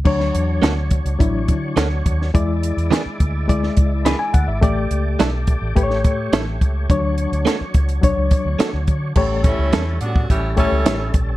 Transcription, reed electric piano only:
\new Staff \with { instrumentName = "Reed electric piano" } { \time 4/4 \key d \major \tempo 4 = 106 << { r1 | r2. b''16 gis''16 fis''16 e''16~ | e''16 r2. r8. | r1 |
r1 | } \\ { <fis d' cis''>4 r4 <fis d' e'>4 r4 | <gis e' d''>4 r4 <gis e' d''>4 r4 | <a g' d''>4 r4 <a g' b' cis''>4 r4 | <fis d' cis''>4 r4 <fis d' cis''>4 r4 |
<a g' cis''>4 r4. <a g' cis''>8. r8. | } >> }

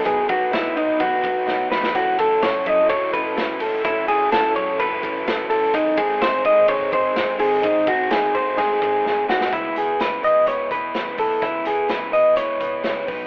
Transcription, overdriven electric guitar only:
\new Staff \with { instrumentName = "Overdriven electric guitar" } { \time 4/4 \key cis \minor \tempo 4 = 127 <b, dis fis b dis' b'>8 <fis b dis' b'>8 <fis b dis' b'>8 <fis b dis' b'>8 <b, dis fis b dis' b'>8 <fis b dis' b'>8 <fis b dis' b'>8 <fis b dis' b'>8 | <fis cis' e' a'>8 <cis' e' a'>8 <fis cis' e' a'>8 <cis' e' a'>8 <fis cis' e' a'>8 <cis' e' a'>8 <fis cis' e' a'>8 <cis' e' a'>8 | <fis cis' e' a'>8 <cis' e' a'>8 <fis cis' e' a'>8 <cis' e' a'>8 <fis cis' e' a'>8 <cis' e' a'>8 <fis cis' e' a'>8 <cis' e' a'>8 | <gis, dis gis bis dis' gis'>8 <gis bis dis' gis'>8 <gis bis dis' gis'>8 <gis bis dis' gis'>8 <gis, dis gis bis dis' gis'>8 <gis bis dis' gis'>8 <gis bis dis' gis'>8 <gis bis dis' gis'>8 |
<gis, dis gis bis dis' gis'>8 <gis bis dis' gis'>8 <gis bis dis' gis'>8 <gis bis dis' gis'>8 <gis, dis gis bis dis' gis'>8 <gis bis dis' gis'>8 <gis bis dis' gis'>8 <gis bis dis' gis'>8 | <cis gis b e' b'>8 <b e' b'>8 <cis gis b e' b'>8 <b e' b'>8 <gis b e' b'>8 <b e' b'>8 <cis gis b e' b'>8 <b e' b'>8 | <cis gis b e' b'>8 <b e' b'>8 <cis gis b e' b'>8 <b e' b'>8 <gis b e' b'>8 <b e' b'>8 <cis gis b e' b'>8 <fis b dis' b'>8 | }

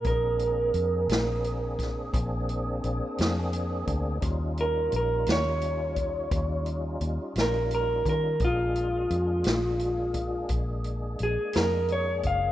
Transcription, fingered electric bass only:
\new Staff \with { instrumentName = "Fingered electric bass" } { \clef bass \time 12/8 \key bes \mixolydian \tempo 4. = 57 bes,,4 f,8 bes,,4. bes,,4 bes,,16 r16 f,4 d,8 | ees,4 bes,,8 ees,4. ees,4 ees,16 r16 bes,,4 ees8 | bes,,4 f,8 bes,,4. bes,,4 bes,,16 r16 f,4 ges,,8 | }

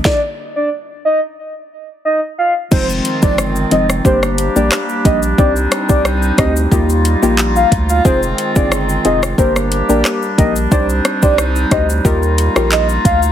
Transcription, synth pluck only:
\new Staff \with { instrumentName = "Synth pluck" } { \time 4/4 \key f \dorian \tempo 4 = 90 r1 | <f aes c' ees'>16 r8 <f aes c' ees'>16 r8 <f aes c' ees'>16 r16 <g bes d' g'>8. <g bes d' g'>16 r8 <g bes d' g'>16 r16 | <c' d' ees' g'>16 r8 <c' d' ees' g'>16 r8 <c' d' ees' g'>16 r16 <bes ees' f' g'>8. <bes ees' f' g'>16 r4 | <c' ees' f' aes'>16 r8 <c' ees' f' aes'>16 r8 <c' ees' f' aes'>16 r16 <bes d' g' bes'>8. <bes d' g' bes'>16 r8 <bes d' g' bes'>16 r16 |
<d' ees' g' c''>16 r8 <d' ees' g' c''>16 r8 <d' ees' g' c''>16 r16 <ees' f' g' bes'>8. <ees' f' g' bes'>16 r4 | }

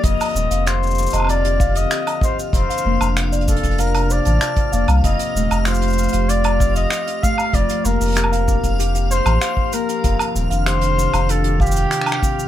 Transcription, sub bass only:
\new Staff \with { instrumentName = "Sub bass" } { \clef bass \time 4/4 \key c \dorian \tempo 4 = 96 f,,16 r16 ees,,16 f,,4 f,,4~ f,,16 r4 | f,,16 r16 f,,16 f,,4 f,,4 a,,16 r8 f,,16 c,16 | f,,16 r16 ees,,16 f,,4 f,,4~ f,,16 r4 | f,,16 r16 f,,16 f,,4 f,,4 a,,16 r4 |
f,,16 r16 ees,,16 f,,4 f,,4~ f,,16 r4 | }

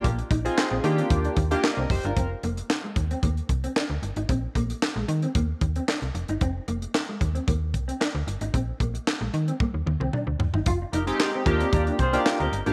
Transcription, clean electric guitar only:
\new Staff \with { instrumentName = "Clean electric guitar" } { \time 4/4 \key ees \major \tempo 4 = 113 bes16 r16 ees'16 r8 c'16 r16 c'16 r16 d'16 r16 ees'16 r16 c'16 r16 d'16 | c'16 r16 bes16 r8 aes16 r16 c'16 bes16 r8 c'16 d'16 r8 ees'16 | c'16 r16 bes16 r8 aes16 r16 c'16 bes16 r8 c'16 d'16 r8 ees'16 | c'16 r16 bes16 r8 aes16 r16 c'16 bes16 r8 c'16 d'16 r8 ees'16 |
c'16 r16 bes16 r8 aes16 r16 c'16 bes16 r8 c'16 d'16 r8 ees'16 | f'16 r16 ees'16 r8 c'16 r16 c'16 r16 d'16 r16 ees'16 r16 c'16 r16 d'16 | }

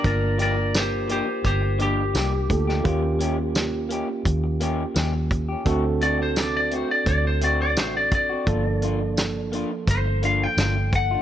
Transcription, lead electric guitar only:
\new Staff \with { instrumentName = "Lead electric guitar" } { \time 4/4 \key g \minor \tempo 4 = 85 <bes' d''>8 <bes' d''>8 <g' c''>8 <g' c''>8 <g' c''>8 g'4.~ | g'4. r2 r8 | r8 d''16 c''16 d''16 d''16 c''16 d''16 d''16 c''16 d''16 d''16 c''16 d''16 d''8~ | d''4. r8 c''8 f''16 g''8. fis''8 | }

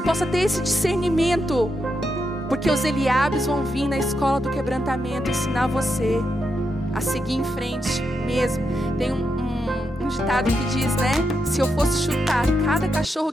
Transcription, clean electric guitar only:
\new Staff \with { instrumentName = "Clean electric guitar" } { \time 4/4 \key aes \major \tempo 4 = 92 <aes c' ees' f' c''>1 | <aes des' f' c'''>1 | <aes c' ees' f' c''>1 | <aes c' ees' f' c''>1 |
<aes c' ees' f' c''>2~ <aes c' ees' f' c''>8 <aes c' ees' f' c''>4. | }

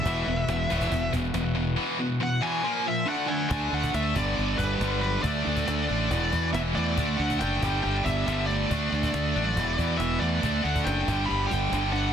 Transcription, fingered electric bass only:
\new Staff \with { instrumentName = "Fingered electric bass" } { \clef bass \time 4/4 \key d \lydian \tempo 4 = 138 e,,8 e,,8 e,,8 e,,8 e,,8 e,,8 e,,4 | r1 | d,8 d,8 d,8 g,,8 g,,8 g,,8 g,,4 | d,8 d,8 d,8 a,,8 e,,8 e,8 e,,8 e,8 |
d,8 d,8 fis,,8 g,,8 g,,8 g,,8 g,,4 | d,8 d,8 d,8 a,,8 e,,8 e,8 e,,8 e,8 | d,8 d,8 fis,,8 g,,8 g,,8 g,,8 g,,4 | }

